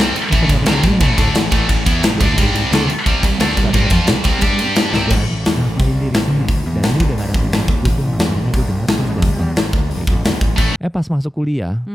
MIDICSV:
0, 0, Header, 1, 6, 480
1, 0, Start_track
1, 0, Key_signature, 0, "minor"
1, 0, Tempo, 341880
1, 1412, Time_signature, 4, 2, 24, 8
1, 15106, End_track
2, 0, Start_track
2, 0, Title_t, "Distorted electric guitar"
2, 0, Program_c, 0, 30
2, 0, Note_on_c, 0, 48, 103
2, 0, Note_on_c, 0, 55, 102
2, 0, Note_on_c, 0, 60, 115
2, 199, Note_off_c, 0, 48, 0
2, 207, Note_off_c, 0, 55, 0
2, 210, Note_off_c, 0, 60, 0
2, 440, Note_on_c, 0, 45, 100
2, 448, Note_on_c, 0, 52, 105
2, 455, Note_on_c, 0, 57, 116
2, 680, Note_off_c, 0, 45, 0
2, 684, Note_off_c, 0, 52, 0
2, 687, Note_off_c, 0, 57, 0
2, 699, Note_on_c, 0, 45, 65
2, 706, Note_on_c, 0, 52, 73
2, 888, Note_off_c, 0, 45, 0
2, 892, Note_off_c, 0, 52, 0
2, 933, Note_on_c, 0, 48, 86
2, 939, Note_on_c, 0, 55, 97
2, 955, Note_on_c, 0, 60, 100
2, 1166, Note_off_c, 0, 48, 0
2, 1169, Note_off_c, 0, 55, 0
2, 1177, Note_off_c, 0, 60, 0
2, 1178, Note_on_c, 0, 45, 69
2, 1184, Note_on_c, 0, 52, 73
2, 1367, Note_off_c, 0, 45, 0
2, 1370, Note_off_c, 0, 52, 0
2, 1417, Note_on_c, 0, 45, 89
2, 1431, Note_on_c, 0, 52, 110
2, 1434, Note_on_c, 0, 57, 106
2, 1637, Note_off_c, 0, 45, 0
2, 1643, Note_on_c, 0, 50, 97
2, 1645, Note_off_c, 0, 57, 0
2, 1654, Note_off_c, 0, 52, 0
2, 1661, Note_on_c, 0, 57, 99
2, 1661, Note_on_c, 0, 62, 108
2, 1880, Note_off_c, 0, 50, 0
2, 1889, Note_off_c, 0, 57, 0
2, 1889, Note_off_c, 0, 62, 0
2, 1898, Note_on_c, 0, 45, 64
2, 1906, Note_on_c, 0, 52, 75
2, 2086, Note_off_c, 0, 45, 0
2, 2091, Note_off_c, 0, 52, 0
2, 2127, Note_on_c, 0, 45, 90
2, 2133, Note_on_c, 0, 52, 102
2, 2143, Note_on_c, 0, 57, 104
2, 2358, Note_off_c, 0, 45, 0
2, 2364, Note_off_c, 0, 52, 0
2, 2369, Note_off_c, 0, 57, 0
2, 2375, Note_on_c, 0, 45, 74
2, 2383, Note_on_c, 0, 52, 77
2, 2564, Note_off_c, 0, 45, 0
2, 2569, Note_off_c, 0, 52, 0
2, 2611, Note_on_c, 0, 52, 99
2, 2624, Note_on_c, 0, 59, 106
2, 2628, Note_on_c, 0, 64, 110
2, 2843, Note_off_c, 0, 52, 0
2, 2850, Note_off_c, 0, 59, 0
2, 2851, Note_off_c, 0, 64, 0
2, 2857, Note_on_c, 0, 45, 68
2, 2864, Note_on_c, 0, 52, 73
2, 3045, Note_off_c, 0, 45, 0
2, 3048, Note_off_c, 0, 52, 0
2, 3096, Note_on_c, 0, 50, 93
2, 3101, Note_on_c, 0, 57, 94
2, 3118, Note_on_c, 0, 62, 122
2, 3325, Note_off_c, 0, 50, 0
2, 3328, Note_off_c, 0, 57, 0
2, 3335, Note_on_c, 0, 48, 104
2, 3336, Note_off_c, 0, 62, 0
2, 3344, Note_on_c, 0, 55, 102
2, 3347, Note_on_c, 0, 60, 120
2, 3804, Note_off_c, 0, 48, 0
2, 3809, Note_off_c, 0, 55, 0
2, 3810, Note_off_c, 0, 60, 0
2, 3817, Note_on_c, 0, 50, 93
2, 3827, Note_on_c, 0, 57, 98
2, 3837, Note_on_c, 0, 62, 101
2, 4046, Note_off_c, 0, 50, 0
2, 4050, Note_off_c, 0, 57, 0
2, 4055, Note_off_c, 0, 62, 0
2, 4303, Note_on_c, 0, 48, 104
2, 4311, Note_on_c, 0, 55, 108
2, 4317, Note_on_c, 0, 60, 111
2, 4528, Note_off_c, 0, 48, 0
2, 4532, Note_off_c, 0, 55, 0
2, 4535, Note_off_c, 0, 60, 0
2, 4542, Note_on_c, 0, 48, 73
2, 4555, Note_on_c, 0, 55, 74
2, 4727, Note_off_c, 0, 48, 0
2, 4733, Note_off_c, 0, 55, 0
2, 4768, Note_on_c, 0, 50, 89
2, 4779, Note_on_c, 0, 57, 91
2, 4787, Note_on_c, 0, 62, 98
2, 5001, Note_off_c, 0, 50, 0
2, 5006, Note_off_c, 0, 57, 0
2, 5010, Note_off_c, 0, 62, 0
2, 5014, Note_on_c, 0, 48, 62
2, 5025, Note_on_c, 0, 55, 76
2, 5203, Note_off_c, 0, 48, 0
2, 5208, Note_off_c, 0, 55, 0
2, 5237, Note_on_c, 0, 48, 103
2, 5248, Note_on_c, 0, 55, 97
2, 5261, Note_on_c, 0, 60, 101
2, 5475, Note_off_c, 0, 48, 0
2, 5481, Note_off_c, 0, 55, 0
2, 5487, Note_off_c, 0, 60, 0
2, 5496, Note_on_c, 0, 53, 93
2, 5505, Note_on_c, 0, 60, 101
2, 5512, Note_on_c, 0, 65, 100
2, 5722, Note_off_c, 0, 53, 0
2, 5725, Note_off_c, 0, 60, 0
2, 5727, Note_on_c, 0, 48, 68
2, 5731, Note_on_c, 0, 55, 78
2, 5733, Note_off_c, 0, 65, 0
2, 5920, Note_off_c, 0, 48, 0
2, 5921, Note_off_c, 0, 55, 0
2, 5954, Note_on_c, 0, 48, 84
2, 5959, Note_on_c, 0, 55, 94
2, 5970, Note_on_c, 0, 60, 95
2, 6181, Note_off_c, 0, 55, 0
2, 6194, Note_off_c, 0, 48, 0
2, 6198, Note_on_c, 0, 55, 106
2, 6200, Note_off_c, 0, 60, 0
2, 6206, Note_on_c, 0, 62, 105
2, 6210, Note_on_c, 0, 67, 107
2, 6912, Note_off_c, 0, 55, 0
2, 6920, Note_on_c, 0, 48, 91
2, 6921, Note_off_c, 0, 62, 0
2, 6923, Note_off_c, 0, 67, 0
2, 6928, Note_on_c, 0, 55, 87
2, 6937, Note_on_c, 0, 60, 111
2, 7158, Note_off_c, 0, 48, 0
2, 7162, Note_off_c, 0, 55, 0
2, 7167, Note_off_c, 0, 60, 0
2, 14831, Note_on_c, 0, 45, 93
2, 14843, Note_on_c, 0, 52, 103
2, 14846, Note_on_c, 0, 57, 106
2, 15061, Note_off_c, 0, 45, 0
2, 15063, Note_off_c, 0, 52, 0
2, 15083, Note_off_c, 0, 57, 0
2, 15106, End_track
3, 0, Start_track
3, 0, Title_t, "Fingered electric bass"
3, 0, Program_c, 1, 33
3, 0, Note_on_c, 1, 36, 100
3, 201, Note_off_c, 1, 36, 0
3, 451, Note_on_c, 1, 33, 94
3, 675, Note_off_c, 1, 33, 0
3, 696, Note_on_c, 1, 33, 83
3, 918, Note_off_c, 1, 33, 0
3, 938, Note_on_c, 1, 36, 91
3, 1155, Note_off_c, 1, 36, 0
3, 1163, Note_on_c, 1, 33, 81
3, 1391, Note_off_c, 1, 33, 0
3, 1410, Note_on_c, 1, 33, 95
3, 1634, Note_off_c, 1, 33, 0
3, 1658, Note_on_c, 1, 38, 110
3, 1878, Note_off_c, 1, 38, 0
3, 1897, Note_on_c, 1, 33, 89
3, 2117, Note_off_c, 1, 33, 0
3, 2129, Note_on_c, 1, 33, 97
3, 2353, Note_off_c, 1, 33, 0
3, 2368, Note_on_c, 1, 33, 81
3, 2592, Note_off_c, 1, 33, 0
3, 2614, Note_on_c, 1, 40, 100
3, 2835, Note_off_c, 1, 40, 0
3, 2851, Note_on_c, 1, 33, 81
3, 3073, Note_off_c, 1, 33, 0
3, 3101, Note_on_c, 1, 38, 103
3, 3319, Note_off_c, 1, 38, 0
3, 3335, Note_on_c, 1, 36, 95
3, 3778, Note_off_c, 1, 36, 0
3, 3806, Note_on_c, 1, 38, 104
3, 4030, Note_off_c, 1, 38, 0
3, 4295, Note_on_c, 1, 36, 86
3, 4515, Note_off_c, 1, 36, 0
3, 4537, Note_on_c, 1, 36, 85
3, 4730, Note_off_c, 1, 36, 0
3, 4738, Note_on_c, 1, 38, 99
3, 4975, Note_off_c, 1, 38, 0
3, 5018, Note_on_c, 1, 36, 79
3, 5233, Note_off_c, 1, 36, 0
3, 5242, Note_on_c, 1, 36, 98
3, 5468, Note_off_c, 1, 36, 0
3, 5482, Note_on_c, 1, 41, 102
3, 5708, Note_off_c, 1, 41, 0
3, 5722, Note_on_c, 1, 36, 84
3, 5948, Note_off_c, 1, 36, 0
3, 5963, Note_on_c, 1, 36, 89
3, 6189, Note_off_c, 1, 36, 0
3, 6213, Note_on_c, 1, 43, 91
3, 6881, Note_off_c, 1, 43, 0
3, 6913, Note_on_c, 1, 36, 89
3, 7144, Note_off_c, 1, 36, 0
3, 7168, Note_on_c, 1, 33, 95
3, 7392, Note_off_c, 1, 33, 0
3, 7414, Note_on_c, 1, 33, 82
3, 7636, Note_off_c, 1, 33, 0
3, 7645, Note_on_c, 1, 40, 88
3, 7872, Note_off_c, 1, 40, 0
3, 7880, Note_on_c, 1, 33, 70
3, 8109, Note_off_c, 1, 33, 0
3, 8136, Note_on_c, 1, 36, 88
3, 8582, Note_off_c, 1, 36, 0
3, 8612, Note_on_c, 1, 33, 83
3, 8836, Note_off_c, 1, 33, 0
3, 8878, Note_on_c, 1, 33, 72
3, 9091, Note_off_c, 1, 33, 0
3, 9099, Note_on_c, 1, 38, 87
3, 9321, Note_off_c, 1, 38, 0
3, 9350, Note_on_c, 1, 40, 98
3, 9567, Note_off_c, 1, 40, 0
3, 9600, Note_on_c, 1, 33, 81
3, 9812, Note_off_c, 1, 33, 0
3, 9828, Note_on_c, 1, 36, 91
3, 10270, Note_off_c, 1, 36, 0
3, 10316, Note_on_c, 1, 33, 90
3, 10754, Note_off_c, 1, 33, 0
3, 10786, Note_on_c, 1, 39, 89
3, 11006, Note_off_c, 1, 39, 0
3, 11027, Note_on_c, 1, 33, 94
3, 11246, Note_off_c, 1, 33, 0
3, 11270, Note_on_c, 1, 33, 86
3, 11481, Note_off_c, 1, 33, 0
3, 11489, Note_on_c, 1, 40, 99
3, 11717, Note_off_c, 1, 40, 0
3, 11729, Note_on_c, 1, 33, 79
3, 11957, Note_off_c, 1, 33, 0
3, 11976, Note_on_c, 1, 36, 88
3, 12424, Note_off_c, 1, 36, 0
3, 12454, Note_on_c, 1, 33, 83
3, 12679, Note_off_c, 1, 33, 0
3, 12688, Note_on_c, 1, 33, 73
3, 12916, Note_off_c, 1, 33, 0
3, 12947, Note_on_c, 1, 38, 90
3, 13166, Note_off_c, 1, 38, 0
3, 13175, Note_on_c, 1, 40, 103
3, 13400, Note_off_c, 1, 40, 0
3, 13431, Note_on_c, 1, 33, 86
3, 13648, Note_off_c, 1, 33, 0
3, 13670, Note_on_c, 1, 38, 90
3, 13887, Note_off_c, 1, 38, 0
3, 13896, Note_on_c, 1, 36, 85
3, 14119, Note_off_c, 1, 36, 0
3, 14137, Note_on_c, 1, 33, 85
3, 14360, Note_off_c, 1, 33, 0
3, 14382, Note_on_c, 1, 36, 91
3, 14602, Note_off_c, 1, 36, 0
3, 14613, Note_on_c, 1, 33, 77
3, 14837, Note_off_c, 1, 33, 0
3, 14855, Note_on_c, 1, 33, 86
3, 15060, Note_off_c, 1, 33, 0
3, 15106, End_track
4, 0, Start_track
4, 0, Title_t, "Muted distorted electric guitar strokes"
4, 220, Note_on_c, 9, 29, 56
4, 360, Note_off_c, 9, 29, 0
4, 4069, Note_on_c, 9, 29, 62
4, 4210, Note_off_c, 9, 29, 0
4, 15106, End_track
5, 0, Start_track
5, 0, Title_t, "Muted fingered electric bass strokes"
5, 224, Note_on_c, 9, 29, 43
5, 365, Note_off_c, 9, 29, 0
5, 4047, Note_on_c, 9, 29, 44
5, 4187, Note_off_c, 9, 29, 0
5, 15106, End_track
6, 0, Start_track
6, 0, Title_t, "Drums"
6, 222, Note_on_c, 9, 51, 75
6, 363, Note_off_c, 9, 51, 0
6, 457, Note_on_c, 9, 36, 108
6, 457, Note_on_c, 9, 51, 106
6, 597, Note_off_c, 9, 36, 0
6, 598, Note_off_c, 9, 51, 0
6, 694, Note_on_c, 9, 36, 99
6, 696, Note_on_c, 9, 51, 81
6, 834, Note_off_c, 9, 36, 0
6, 836, Note_off_c, 9, 51, 0
6, 923, Note_on_c, 9, 51, 106
6, 934, Note_on_c, 9, 38, 123
6, 1064, Note_off_c, 9, 51, 0
6, 1075, Note_off_c, 9, 38, 0
6, 1169, Note_on_c, 9, 51, 79
6, 1174, Note_on_c, 9, 36, 96
6, 1309, Note_off_c, 9, 51, 0
6, 1314, Note_off_c, 9, 36, 0
6, 1408, Note_on_c, 9, 51, 109
6, 1414, Note_on_c, 9, 36, 118
6, 1548, Note_off_c, 9, 51, 0
6, 1555, Note_off_c, 9, 36, 0
6, 1656, Note_on_c, 9, 36, 118
6, 1658, Note_on_c, 9, 51, 89
6, 1797, Note_off_c, 9, 36, 0
6, 1798, Note_off_c, 9, 51, 0
6, 1893, Note_on_c, 9, 51, 108
6, 1904, Note_on_c, 9, 38, 107
6, 2033, Note_off_c, 9, 51, 0
6, 2045, Note_off_c, 9, 38, 0
6, 2129, Note_on_c, 9, 51, 79
6, 2135, Note_on_c, 9, 36, 110
6, 2270, Note_off_c, 9, 51, 0
6, 2275, Note_off_c, 9, 36, 0
6, 2376, Note_on_c, 9, 36, 91
6, 2376, Note_on_c, 9, 51, 113
6, 2516, Note_off_c, 9, 36, 0
6, 2516, Note_off_c, 9, 51, 0
6, 2618, Note_on_c, 9, 36, 122
6, 2618, Note_on_c, 9, 51, 97
6, 2758, Note_off_c, 9, 36, 0
6, 2759, Note_off_c, 9, 51, 0
6, 2853, Note_on_c, 9, 51, 114
6, 2865, Note_on_c, 9, 38, 124
6, 2994, Note_off_c, 9, 51, 0
6, 3005, Note_off_c, 9, 38, 0
6, 3098, Note_on_c, 9, 36, 113
6, 3102, Note_on_c, 9, 51, 92
6, 3238, Note_off_c, 9, 36, 0
6, 3243, Note_off_c, 9, 51, 0
6, 3341, Note_on_c, 9, 36, 114
6, 3345, Note_on_c, 9, 51, 116
6, 3482, Note_off_c, 9, 36, 0
6, 3486, Note_off_c, 9, 51, 0
6, 3586, Note_on_c, 9, 51, 84
6, 3726, Note_off_c, 9, 51, 0
6, 3829, Note_on_c, 9, 51, 103
6, 3840, Note_on_c, 9, 38, 107
6, 3969, Note_off_c, 9, 51, 0
6, 3981, Note_off_c, 9, 38, 0
6, 4065, Note_on_c, 9, 51, 78
6, 4206, Note_off_c, 9, 51, 0
6, 4299, Note_on_c, 9, 36, 103
6, 4303, Note_on_c, 9, 51, 95
6, 4439, Note_off_c, 9, 36, 0
6, 4443, Note_off_c, 9, 51, 0
6, 4538, Note_on_c, 9, 36, 101
6, 4548, Note_on_c, 9, 51, 83
6, 4678, Note_off_c, 9, 36, 0
6, 4689, Note_off_c, 9, 51, 0
6, 4773, Note_on_c, 9, 51, 98
6, 4784, Note_on_c, 9, 38, 112
6, 4914, Note_off_c, 9, 51, 0
6, 4925, Note_off_c, 9, 38, 0
6, 5011, Note_on_c, 9, 51, 81
6, 5015, Note_on_c, 9, 36, 91
6, 5152, Note_off_c, 9, 51, 0
6, 5156, Note_off_c, 9, 36, 0
6, 5245, Note_on_c, 9, 51, 111
6, 5253, Note_on_c, 9, 36, 117
6, 5386, Note_off_c, 9, 51, 0
6, 5394, Note_off_c, 9, 36, 0
6, 5476, Note_on_c, 9, 51, 89
6, 5489, Note_on_c, 9, 36, 107
6, 5616, Note_off_c, 9, 51, 0
6, 5629, Note_off_c, 9, 36, 0
6, 5714, Note_on_c, 9, 51, 107
6, 5726, Note_on_c, 9, 38, 116
6, 5855, Note_off_c, 9, 51, 0
6, 5866, Note_off_c, 9, 38, 0
6, 5951, Note_on_c, 9, 51, 89
6, 5967, Note_on_c, 9, 36, 112
6, 6092, Note_off_c, 9, 51, 0
6, 6108, Note_off_c, 9, 36, 0
6, 6194, Note_on_c, 9, 51, 109
6, 6208, Note_on_c, 9, 36, 115
6, 6334, Note_off_c, 9, 51, 0
6, 6348, Note_off_c, 9, 36, 0
6, 6440, Note_on_c, 9, 51, 88
6, 6580, Note_off_c, 9, 51, 0
6, 6680, Note_on_c, 9, 51, 108
6, 6691, Note_on_c, 9, 38, 117
6, 6820, Note_off_c, 9, 51, 0
6, 6831, Note_off_c, 9, 38, 0
6, 6931, Note_on_c, 9, 38, 75
6, 7071, Note_off_c, 9, 38, 0
6, 7163, Note_on_c, 9, 49, 107
6, 7171, Note_on_c, 9, 36, 101
6, 7304, Note_off_c, 9, 49, 0
6, 7311, Note_off_c, 9, 36, 0
6, 7657, Note_on_c, 9, 46, 55
6, 7668, Note_on_c, 9, 38, 112
6, 7797, Note_off_c, 9, 46, 0
6, 7809, Note_off_c, 9, 38, 0
6, 8134, Note_on_c, 9, 46, 52
6, 8137, Note_on_c, 9, 36, 99
6, 8274, Note_off_c, 9, 46, 0
6, 8278, Note_off_c, 9, 36, 0
6, 8619, Note_on_c, 9, 46, 55
6, 8630, Note_on_c, 9, 38, 115
6, 8759, Note_off_c, 9, 46, 0
6, 8771, Note_off_c, 9, 38, 0
6, 9105, Note_on_c, 9, 36, 106
6, 9118, Note_on_c, 9, 46, 57
6, 9245, Note_off_c, 9, 36, 0
6, 9259, Note_off_c, 9, 46, 0
6, 9589, Note_on_c, 9, 46, 60
6, 9600, Note_on_c, 9, 38, 114
6, 9729, Note_off_c, 9, 46, 0
6, 9740, Note_off_c, 9, 38, 0
6, 9830, Note_on_c, 9, 36, 97
6, 9970, Note_off_c, 9, 36, 0
6, 10079, Note_on_c, 9, 46, 62
6, 10219, Note_off_c, 9, 46, 0
6, 10311, Note_on_c, 9, 36, 109
6, 10452, Note_off_c, 9, 36, 0
6, 10565, Note_on_c, 9, 46, 61
6, 10576, Note_on_c, 9, 38, 111
6, 10705, Note_off_c, 9, 46, 0
6, 10717, Note_off_c, 9, 38, 0
6, 10786, Note_on_c, 9, 36, 105
6, 10926, Note_off_c, 9, 36, 0
6, 11027, Note_on_c, 9, 36, 100
6, 11030, Note_on_c, 9, 46, 55
6, 11167, Note_off_c, 9, 36, 0
6, 11171, Note_off_c, 9, 46, 0
6, 11501, Note_on_c, 9, 46, 56
6, 11513, Note_on_c, 9, 38, 104
6, 11642, Note_off_c, 9, 46, 0
6, 11653, Note_off_c, 9, 38, 0
6, 11986, Note_on_c, 9, 36, 101
6, 11992, Note_on_c, 9, 46, 58
6, 12127, Note_off_c, 9, 36, 0
6, 12132, Note_off_c, 9, 46, 0
6, 12463, Note_on_c, 9, 46, 54
6, 12475, Note_on_c, 9, 38, 108
6, 12604, Note_off_c, 9, 46, 0
6, 12615, Note_off_c, 9, 38, 0
6, 12951, Note_on_c, 9, 36, 102
6, 12961, Note_on_c, 9, 46, 55
6, 13091, Note_off_c, 9, 36, 0
6, 13101, Note_off_c, 9, 46, 0
6, 13425, Note_on_c, 9, 46, 58
6, 13436, Note_on_c, 9, 38, 108
6, 13565, Note_off_c, 9, 46, 0
6, 13577, Note_off_c, 9, 38, 0
6, 13665, Note_on_c, 9, 36, 100
6, 13805, Note_off_c, 9, 36, 0
6, 13912, Note_on_c, 9, 46, 59
6, 14053, Note_off_c, 9, 46, 0
6, 14143, Note_on_c, 9, 36, 113
6, 14283, Note_off_c, 9, 36, 0
6, 14388, Note_on_c, 9, 46, 64
6, 14399, Note_on_c, 9, 38, 109
6, 14528, Note_off_c, 9, 46, 0
6, 14539, Note_off_c, 9, 38, 0
6, 14619, Note_on_c, 9, 36, 111
6, 14760, Note_off_c, 9, 36, 0
6, 14853, Note_on_c, 9, 49, 96
6, 14855, Note_on_c, 9, 36, 104
6, 14994, Note_off_c, 9, 49, 0
6, 14995, Note_off_c, 9, 36, 0
6, 15106, End_track
0, 0, End_of_file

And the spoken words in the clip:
Ketertarikan ini membuat gue sendiri itu suka denger lagu mm-hmm. dan ngafalin lirik sendiri. Dan ini udah gak ada yang tulisin buat gue gue ngafalinnya gue denger terus gue hafal. Kayak gitu. Eh pas masuk kuliah hmm.